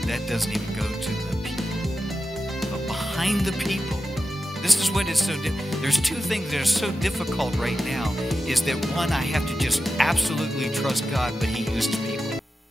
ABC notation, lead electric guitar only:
X:1
M:4/4
L:1/16
Q:1/4=116
K:Ador
V:1 name="Lead electric guitar"
c3 A3 c2 B3 A B c2 d | e3 c3 e2 d3 c A B2 c | d3 B A B2 c d3 B G A2 B- | B4 c2 B4 ^G A4 ^c |
[K:Emix] B3 A G2 A2 G2 A B4 d | c3 B A2 B2 A2 B c4 e |]